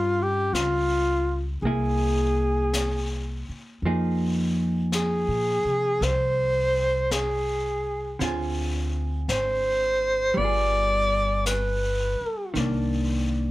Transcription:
Already playing: upright bass G2, hollow-body jazz guitar G3 C#4 F4 A#4, alto saxophone F4
0.22 alto saxophone G4
0.53 upright bass C#2, alto saxophone F4, brush sweep, snare, hi-hat pedal
1.62 upright bass C2, hollow-body jazz guitar A#3, alto saxophone G#4, brush sweep
1.67 hollow-body jazz guitar E4 G#4
2.73 brush sweep, snare, hi-hat pedal
3.49 muted upright bass stroke
3.82 upright bass F2, hollow-body jazz guitar F3, brush sweep
3.86 hollow-body jazz guitar A#3 D#4 G#4
4.92 alto saxophone G#4, brush sweep, snare, hi-hat pedal
5.28 upright bass A#2
5.65 upright bass C3
6.01 upright bass C2, alto saxophone C5, brush sweep, snare
7.11 alto saxophone G#4, brush sweep, snare, hi-hat pedal
8.19 upright bass D2, hollow-body jazz guitar D3 C4 F4, brush sweep, snare
8.24 hollow-body jazz guitar G#4
9.28 upright bass G#1, alto saxophone C5, brush sweep, snare, hi-hat pedal
10.34 upright bass G1, hollow-body jazz guitar G3 B3, alto saxophone D5, brush sweep
10.42 hollow-body jazz guitar F4 G#4
11.46 alto saxophone B4, brush sweep, snare, hi-hat pedal
12.21 muted upright bass stroke
12.54 upright bass C2, hollow-body jazz guitar D#3 A#3, brush sweep, snare
12.59 hollow-body jazz guitar D4

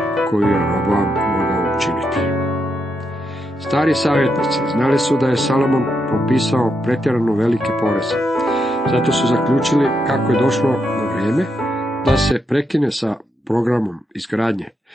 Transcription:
Already playing: grand piano A2 D3 E3 E4 F#4 C#5 D5
0.17 grand piano E4 B4
0.42 grand piano E2 B2 G3 C#4 A4
0.54 grand piano B3 G4
0.91 grand piano B3 G4
1.16 grand piano E4 A4
1.40 grand piano B3 G4
1.65 grand piano E4 B4
2.03 grand piano F#4 D5
2.15 grand piano F#2 C#3 A3 F#4 C#5
3.65 grand piano F#4 C#5
3.89 grand piano E4 C#5
4.14 grand piano D3 F#3 A3 D4 B4
4.19 grand piano C#5
4.26 grand piano D4 B4
4.39 grand piano C#4 A4
4.88 grand piano D4 B4
5.37 grand piano D3 F#3 A3 C#4 A4
5.62 grand piano A3 F#4
5.87 grand piano D4 A4
6.12 grand piano A2 E3 D4
7.60 grand piano E4 C#5
7.85 grand piano F#4 D5
8.11 grand piano E4 B4
8.35 grand piano C#4 A4
8.47 grand piano B3 G4
8.85 grand piano E3 G3 B3 G4
9.10 grand piano G3 E4
9.35 grand piano D4 B4
9.60 grand piano E4 A4
9.85 grand piano C#4 G4
10.10 grand piano A2 G3 C#4
10.34 grand piano D4 B4
10.83 grand piano E4 C#5
11.59 grand piano C#4 A4
12.07 picked electric bass G1, string section G3 B3 D4, grand piano G4 D5

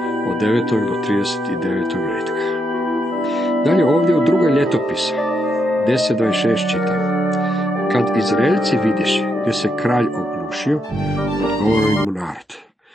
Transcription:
Already playing: french horn section B3 G4, oboe G5, flute B5
0.01 bassoon B2, clarinet E4
0.54 clarinet D4
0.80 clarinet G4
1.57 bassoon E3, french horn section B3 G4, clarinet E4, oboe G5, flute B5
1.97 clarinet G4
2.08 clarinet A4
2.36 clarinet G4
2.73 clarinet F#4
2.86 clarinet E4
3.11 bassoon G3, clarinet D4, french horn section E4, oboe E5
3.65 clarinet C4
3.89 clarinet E4
4.41 clarinet A4
4.64 bassoon C3, french horn section A3 D#4, clarinet G4, oboe D#5, flute A5
4.73 clarinet A4
4.79 clarinet G4
5.17 clarinet D5
5.43 clarinet C5
5.95 clarinet D#5
6.19 bassoon D3, french horn section F#3 D4, clarinet D5, oboe D5, flute F#5
6.72 clarinet A#4
6.97 clarinet A4
7.76 bassoon A#2, french horn section G3, clarinet G4, flute G5
8.16 clarinet A4
8.28 clarinet A#4
8.53 bassoon C3, french horn section D#4, clarinet A4, oboe D#5
8.94 clarinet G4
9.07 clarinet F4
9.33 bassoon D3, french horn section A3 D4, clarinet F#4, flute D5, oboe D5
10.13 bassoon F#3
10.52 bassoon G3
10.65 bassoon A3
10.84 violin section A5
10.90 double bass section G1, tuba G1, cello section G2, french horn section A#3 D4, violin section G5
11.17 bassoon G3, clarinet G4, oboe A#4, flute D6
11.30 violin section A5
11.42 bassoon G3, viola section A#3 D4, clarinet G4, violin section G4 D5 A#5, oboe A#4, flute D6
11.68 cello section D2, double bass section D2, tuba D2, violin section C6
11.95 bassoon G3, clarinet G4, oboe A#4, flute D6

